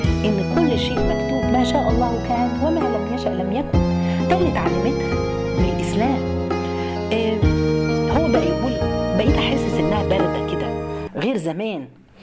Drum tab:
CC |x---------------|----------------|----------------|
SD |----r-------r---|----r-------r---|----r-------r---|
FT |o--o--o-o--o----|o--o--o-o--o----|o--o--o-o--o----|
BD |o-------o-------|o-------o-------|o-------o-------|